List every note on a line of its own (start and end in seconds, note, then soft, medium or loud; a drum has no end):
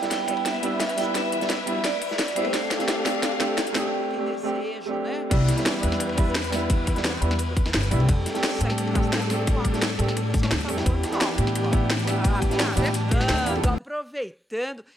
0.00 0.25 G3 medium
0.00 0.26 B3 medium
0.00 0.26 D4 medium
0.00 0.27 E4 medium
0.00 2.51 B4 medium
0.00 2.51 E5 medium
0.00 snare medium
0.00 closed hi-hat soft
0.11 0.47 G5 loud
0.11 snare soft
0.11 snare loud
0.11 closed hi-hat medium
0.11 ride medium
0.27 0.60 G3 medium
0.27 0.61 B3 medium
0.27 0.61 D4 medium
0.27 0.62 E4 medium
0.27 closed hi-hat medium
0.27 ride medium
0.37 ride soft
0.46 0.94 E5 loud
0.46 snare medium
0.46 closed hi-hat medium
0.46 ride medium
0.54 ride soft
0.62 0.79 G3 medium
0.62 0.79 B3 medium
0.62 0.80 D4 medium
0.62 0.80 E4 loud
0.62 closed hi-hat medium
0.62 ride medium
0.80 snare loud
0.80 snare medium
0.80 closed hi-hat medium
0.80 ride medium
0.89 closed hi-hat soft
0.89 ride soft
0.95 1.38 G3 medium
0.95 1.39 B3 medium
0.95 1.40 D4 medium
0.95 1.14 G5 loud
0.95 snare soft
0.95 closed hi-hat medium
0.95 ride medium
1.00 1.40 E4 medium
1.14 1.80 E5 loud
1.14 snare medium
1.14 closed hi-hat medium
1.14 ride medium
1.32 closed hi-hat medium
1.32 ride medium
1.40 1.51 G3 medium
1.40 1.51 B3 medium
1.40 1.52 D4 medium
1.40 1.52 E4 medium
1.40 snare medium
1.40 closed hi-hat soft
1.49 snare loud
1.49 snare medium
1.49 closed hi-hat medium
1.49 ride medium
1.66 1.77 G3 medium
1.66 1.77 B3 medium
1.66 1.78 D4 medium
1.66 1.78 E4 medium
1.66 closed hi-hat medium
1.66 ride medium
1.84 2.38 D5 medium
1.84 snare medium
1.84 closed hi-hat medium
1.84 ride medium
2.01 closed hi-hat medium
2.01 ride medium
2.11 snare medium
2.18 snare loud
2.18 snare medium
2.18 closed hi-hat medium
2.18 ride medium
2.28 closed hi-hat soft
2.28 ride soft
2.35 2.43 G3 medium
2.35 2.43 B3 medium
2.35 2.43 D4 medium
2.35 2.44 E4 loud
2.35 2.69 C5 medium
2.35 closed hi-hat medium
2.35 ride medium
2.44 2.77 A3 medium
2.44 2.78 C4 medium
2.44 2.78 D4 medium
2.44 2.79 G4 medium
2.44 ride soft
2.54 3.91 D4 medium
2.54 3.91 G4 medium
2.54 3.91 A4 medium
2.54 3.91 F5 medium
2.54 snare medium
2.54 closed hi-hat medium
2.54 ride medium
2.71 snare medium
2.71 snare soft
2.71 closed hi-hat medium
2.71 ride medium
2.79 3.03 A3 medium
2.79 3.03 C4 medium
2.79 3.04 D4 medium
2.79 3.04 G4 medium
2.79 snare medium
2.79 closed hi-hat soft
2.88 snare loud
2.88 snare medium
2.88 closed hi-hat medium
2.88 ride medium
3.04 3.37 A3 medium
3.04 3.38 C4 medium
3.04 3.39 D4 medium
3.04 3.39 G4 medium
3.04 snare medium
3.04 open hi-hat medium
3.04 ride medium
3.14 ride soft
3.23 snare medium
3.23 closed hi-hat loud
3.23 ride medium
3.32 ride soft
3.39 3.56 A3 loud
3.39 3.57 C4 medium
3.39 3.57 D4 medium
3.39 3.57 G4 loud
3.39 snare medium
3.39 closed hi-hat medium
3.39 ride medium
3.57 snare loud
3.57 snare medium
3.57 closed hi-hat medium
3.57 ride medium
3.67 closed hi-hat soft
3.67 ride soft
3.72 4.15 A3 medium
3.72 4.16 C4 medium
3.72 4.17 D4 medium
3.72 snare soft
3.72 snare medium
3.72 open hi-hat medium
3.72 ride medium
3.78 4.18 G4 loud
4.17 4.28 A3 medium
4.17 4.29 C4 medium
4.17 4.29 D4 medium
4.17 4.29 G4 medium
4.43 4.54 A3 medium
4.43 4.55 C4 medium
4.43 4.55 D4 medium
4.43 4.56 G4 loud
4.86 5.29 A3 medium
4.86 5.30 C4 medium
4.86 5.30 D4 medium
4.91 5.31 G4 medium
5.30 5.47 C2 loud
5.30 8.06 E3 medium
5.30 5.53 G3 loud
5.30 5.54 B3 medium
5.30 5.54 D4 medium
5.30 5.55 E4 loud
5.30 8.06 B4 medium
5.30 kick loud
5.30 closed hi-hat medium
5.30 crash loud
5.30 ride medium
5.48 snare medium
5.48 closed hi-hat medium
5.48 ride medium
5.56 5.80 G3 medium
5.56 5.81 B3 medium
5.56 5.81 D4 medium
5.56 5.82 E4 medium
5.56 snare medium
5.56 closed hi-hat soft
5.65 snare loud
5.65 closed hi-hat loud
5.65 ride medium
5.82 7.21 E2 medium
5.82 6.15 G3 medium
5.82 6.16 B3 medium
5.82 6.16 D4 medium
5.82 6.16 E4 medium
5.82 closed hi-hat medium
5.82 ride medium
5.92 snare soft
5.92 ride soft
6.00 closed hi-hat loud
6.00 ride medium
6.09 ride soft
6.17 6.34 G3 loud
6.17 6.34 B3 medium
6.17 6.35 D4 medium
6.17 6.35 E4 loud
6.17 kick loud
6.17 closed hi-hat medium
6.17 ride medium
6.35 snare loud
6.35 closed hi-hat medium
6.35 ride medium
6.44 closed hi-hat soft
6.44 ride soft
6.50 6.93 G3 medium
6.50 6.94 B3 medium
6.50 6.95 D4 medium
6.50 snare soft
6.50 snare medium
6.50 open hi-hat medium
6.50 ride medium
6.55 6.95 E4 loud
6.70 kick loud
6.70 closed hi-hat medium
6.70 ride medium
6.87 kick medium
6.87 closed hi-hat medium
6.87 ride medium
6.95 7.06 G3 medium
6.95 7.06 B3 medium
6.95 7.06 D4 medium
6.95 7.07 E4 medium
6.95 snare medium
6.95 closed hi-hat soft
7.04 snare loud
7.04 closed hi-hat loud
7.04 ride medium
7.21 7.73 E2 loud
7.21 7.32 G3 medium
7.21 7.32 B3 medium
7.21 7.33 D4 medium
7.21 7.33 E4 loud
7.21 closed hi-hat medium
7.21 ride medium
7.31 snare medium
7.39 closed hi-hat loud
7.39 ride medium
7.57 kick loud
7.57 closed hi-hat medium
7.57 ride medium
7.66 snare medium
7.66 snare soft
7.73 7.93 G1 medium
7.73 snare loud
7.73 closed hi-hat loud
7.73 ride medium
7.83 closed hi-hat soft
7.83 ride soft
7.90 8.07 C2 loud
7.90 7.98 G3 medium
7.90 7.98 B3 medium
7.90 7.98 D4 medium
7.90 7.99 E4 loud
7.90 open hi-hat medium
7.90 ride medium
7.99 8.32 A3 medium
7.99 8.33 C4 medium
7.99 8.33 D4 medium
7.99 8.33 G4 medium
7.99 ride soft
8.09 8.24 F2 loud
8.09 10.83 G3 medium
8.09 10.83 D4 medium
8.09 10.83 A4 medium
8.09 kick loud
8.09 closed hi-hat medium
8.09 ride loud
8.26 snare medium
8.26 closed hi-hat medium
8.26 ride medium
8.34 8.58 A3 medium
8.34 8.58 C4 medium
8.34 8.59 D4 medium
8.34 8.59 G4 medium
8.34 snare medium
8.34 closed hi-hat soft
8.43 snare loud
8.43 closed hi-hat medium
8.43 ride medium
8.59 9.98 A2 loud
8.59 8.92 A3 medium
8.59 8.93 C4 medium
8.59 8.94 D4 medium
8.59 8.94 G4 medium
8.59 closed hi-hat medium
8.59 ride medium
8.70 snare soft
8.70 ride soft
8.78 closed hi-hat medium
8.78 ride medium
8.87 ride soft
8.94 9.11 A3 medium
8.94 9.12 C4 medium
8.94 9.12 D4 medium
8.94 9.12 G4 loud
8.94 kick loud
8.94 closed hi-hat medium
8.94 ride medium
9.13 snare loud
9.13 closed hi-hat medium
9.13 ride medium
9.22 closed hi-hat soft
9.22 ride soft
9.28 9.70 A3 medium
9.28 9.71 C4 medium
9.28 9.72 D4 medium
9.28 snare soft
9.28 open hi-hat medium
9.28 ride medium
9.33 9.73 G4 loud
9.47 kick loud
9.47 closed hi-hat medium
9.47 ride loud
9.64 kick medium
9.64 closed hi-hat medium
9.64 ride medium
9.73 9.83 A3 medium
9.73 9.84 C4 medium
9.73 9.84 D4 medium
9.73 9.84 G4 medium
9.73 snare medium
9.73 closed hi-hat soft
9.81 snare loud
9.81 closed hi-hat medium
9.81 ride medium
9.98 10.50 A2 loud
9.98 10.09 A3 medium
9.98 10.10 C4 medium
9.98 10.10 D4 medium
9.98 10.11 G4 loud
9.98 closed hi-hat medium
9.98 ride medium
10.09 snare soft
10.17 closed hi-hat medium
10.17 ride medium
10.34 kick loud
10.34 closed hi-hat medium
10.34 ride medium
10.43 snare medium
10.43 snare soft
10.50 10.69 D2 medium
10.50 snare loud
10.50 closed hi-hat medium
10.50 ride medium
10.60 closed hi-hat soft
10.60 ride soft
10.67 10.84 F2 medium
10.67 10.75 A3 medium
10.67 10.75 C4 medium
10.67 10.76 D4 medium
10.67 10.76 G4 medium
10.67 open hi-hat medium
10.67 ride medium
10.76 11.10 B3 medium
10.76 11.10 D4 medium
10.76 11.11 E4 medium
10.76 11.11 G4 medium
10.76 snare loud
10.76 ride medium
10.86 11.02 E2 loud
10.86 13.61 E3 medium
10.86 13.78 D4 medium
10.86 13.61 G4 medium
10.86 kick loud
10.86 closed hi-hat medium
10.86 ride medium
11.03 snare medium
11.03 closed hi-hat medium
11.03 ride medium
11.11 11.35 B3 medium
11.11 11.36 D4 medium
11.11 11.36 E4 medium
11.11 11.37 G4 medium
11.11 snare medium
11.11 closed hi-hat soft
11.21 snare loud
11.21 closed hi-hat medium
11.21 ride medium
11.37 12.75 A2 loud
11.37 11.70 B3 medium
11.37 11.71 D4 medium
11.37 11.71 E4 medium
11.37 11.71 G4 medium
11.37 closed hi-hat medium
11.37 ride medium
11.47 snare soft
11.47 ride soft
11.55 closed hi-hat medium
11.55 ride loud
11.64 ride soft
11.71 11.89 B3 loud
11.71 11.89 D4 medium
11.71 11.90 E4 medium
11.71 11.90 G4 loud
11.71 kick loud
11.71 closed hi-hat medium
11.71 ride medium
11.90 snare loud
11.90 closed hi-hat medium
11.90 ride medium
11.99 closed hi-hat soft
11.99 ride soft
12.05 12.48 B3 medium
12.05 12.49 D4 medium
12.05 12.49 E4 medium
12.05 snare soft
12.05 open hi-hat medium
12.05 ride medium
12.10 12.50 G4 loud
12.24 kick loud
12.24 closed hi-hat medium
12.24 ride medium
12.42 kick medium
12.42 closed hi-hat medium
12.42 ride medium
12.50 12.60 B3 medium
12.50 12.61 D4 medium
12.50 12.61 E4 medium
12.50 12.62 G4 medium
12.50 snare medium
12.50 closed hi-hat soft
12.59 snare loud
12.59 closed hi-hat medium
12.59 ride medium
12.76 13.28 A2 medium
12.76 12.87 B3 medium
12.76 12.87 D4 medium
12.76 12.88 E4 medium
12.76 12.88 G4 loud
12.76 closed hi-hat medium
12.76 ride medium
12.86 snare soft
12.94 closed hi-hat medium
12.94 ride medium
13.11 kick loud
13.11 closed hi-hat medium
13.11 ride medium
13.20 snare medium
13.20 snare soft
13.28 13.46 D2 medium
13.28 snare loud
13.28 closed hi-hat medium
13.28 ride medium
13.37 closed hi-hat soft
13.37 ride soft
13.45 13.62 E2 loud
13.45 13.52 B3 medium
13.45 13.53 D4 medium
13.45 13.53 E4 medium
13.45 13.54 G4 medium
13.45 open hi-hat medium
13.45 ride medium
13.54 13.78 C4 medium
13.54 13.78 E4 medium
13.54 13.78 F4 medium
13.54 13.78 A4 medium
13.54 ride soft
13.63 13.78 D2 loud
13.63 13.78 F3 medium
13.63 13.78 C5 medium
13.63 kick loud
13.63 closed hi-hat medium
13.63 ride medium